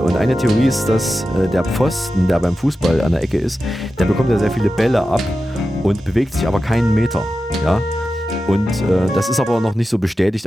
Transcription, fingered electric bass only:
Already playing: D2
0.47 G1
1.64 G#1
2.81 C2
3.99 A#1
5.16 C2
6.34 C#2
7.50 D#2
8.69 A#2

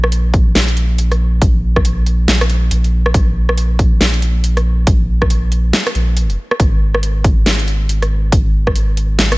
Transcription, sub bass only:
Already playing: A#1
0.55 A#1
1.42 A#1
2.28 A#1
2.71 A#1
3.14 A#1
4.01 A#1
4.87 A#1
5.95 A#1
6.60 G#1
7.46 G#1
8.32 G#1
9.19 G#1

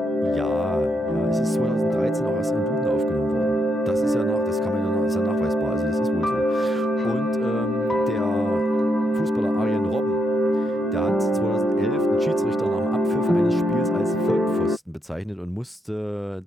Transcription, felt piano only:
Already playing: G3 A4
0.25 D5
1.08 E3
1.90 E5
4.03 D4
6.23 D6
7.90 B5
11.08 G3
13.29 F3
14.28 A4

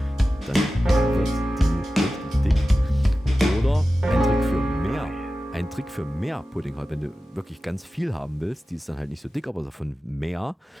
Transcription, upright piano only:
Already playing: F3 A#3 C#4 D#4 G#4
0.86 F3 A#3
0.90 C4 C#4
0.95 G#4
4.03 F3
4.07 A#3
4.12 C4
4.16 C#4
4.21 G#4

